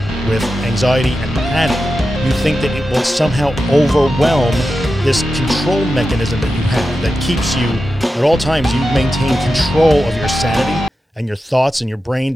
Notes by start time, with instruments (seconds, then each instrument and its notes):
0.08 fingered electric bass D#1, distorted electric guitar D#2 A#2 D#3
0.40 fingered electric bass G1, distorted electric guitar G2 D3 G3, snare, crash
1.03 fingered electric bass D#1, distorted electric guitar D#2 A#2 D#3, kick, crash
1.35 fingered electric bass C1, distorted electric guitar C2 G2 C3, lead electric guitar F5, kick
1.67 fingered electric bass F1, distorted electric guitar F2 C3 F3, snare, crash
1.99 fingered electric bass C1, distorted electric guitar C2 G2 C3, lead electric guitar D#5, kick
2.16 lead electric guitar C5
2.30 fingered electric bass C1, distorted electric guitar C2 G2 C3, kick, crash
2.63 fingered electric bass C1, distorted electric guitar C2 G2, lead electric guitar C5
2.94 snare, crash
3.25 fingered electric bass C1, distorted electric guitar C2 G2
3.57 fingered electric bass A#1, distorted electric guitar A#2 F3 A#3, kick, crash
3.89 fingered electric bass F#1, distorted electric guitar F#2 C#3 F#3, lead electric guitar C6, kick
4.07 lead electric guitar A#5
4.21 lead electric guitar F#5, snare, crash
4.38 lead electric guitar D#5
4.52 fingered electric bass F1, distorted electric guitar F2 C3 F3, lead electric guitar C5, kick, crash
4.70 lead electric guitar A#4
4.83 fingered electric bass C1, distorted electric guitar C2 G2, lead electric guitar G4, kick, crash
5.01 lead electric guitar F4
5.15 fingered electric bass D#1, distorted electric guitar D#2 A#2 D#3, lead electric guitar D#4
5.47 fingered electric bass G1, distorted electric guitar G2 D3 G3, lead electric guitar D4, snare, crash
6.10 fingered electric bass D#1, distorted electric guitar D#2 A#2 D#3, kick, crash
6.42 fingered electric bass C1, distorted electric guitar C2 G2 C3, kick
6.74 fingered electric bass F1, distorted electric guitar F2 C3 F3, snare, crash
7.05 fingered electric bass C1, distorted electric guitar C2 G2 C3, kick
7.37 fingered electric bass C1, distorted electric guitar C2 G2 C3, kick, crash
7.69 fingered electric bass C1, distorted electric guitar C2 G2
8.00 snare, crash
8.32 fingered electric bass C1, distorted electric guitar C2 G2
8.64 fingered electric bass A#1, distorted electric guitar A#2 F3 A#3, lead electric guitar A#5, kick, crash
8.82 lead electric guitar F#5
8.96 fingered electric bass F#1, distorted electric guitar F#2 C#3 F#3, lead electric guitar D#5, kick
9.13 lead electric guitar A#5
9.28 lead electric guitar F#5, snare, crash
9.45 lead electric guitar D#5
9.59 fingered electric bass F1, distorted electric guitar F2 C3 F3, lead electric guitar A#5, kick
9.77 lead electric guitar G5
9.91 fingered electric bass C1, distorted electric guitar C2 G2, lead electric guitar D#5, kick, crash
10.22 fingered electric bass D#1, distorted electric guitar D#2 A#2 D#3, lead electric guitar G5
10.54 fingered electric bass G1, distorted electric guitar G2 D3 G3, snare, crash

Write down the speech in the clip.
with anxiety and panic, you think that it will somehow overwhelm this control mechanism that you have that keeps you at all times, you maintain control of your sanity and your thoughts and your brain